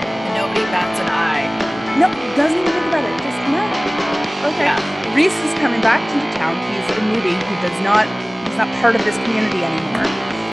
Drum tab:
CC |----------------|----------------|x---------------|----------------|
HH |o-o-o-o-o-o-o-o-|o-o-o-o-o-o-----|--o-o-o-o-o-o-o-|o-o-o-o-o-o-o-o-|
SD |----o--o----o---|----o-------oooo|----o-------o---|----o--o----o---|
BD |o-----o-o-------|o-----o-o-------|o-----o---o-----|o-----o-o-o-----|

CC |----------------|
HH |o-o-o-o-o-o-o-o-|
SD |----o--o----o---|
BD |o-----o-o-o---o-|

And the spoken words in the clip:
And nobody bats an eye. no doesn't even think about it just nah okay Yeah. reese is coming back into town he's a newbie he does not he's not part of this community anymore Mhm.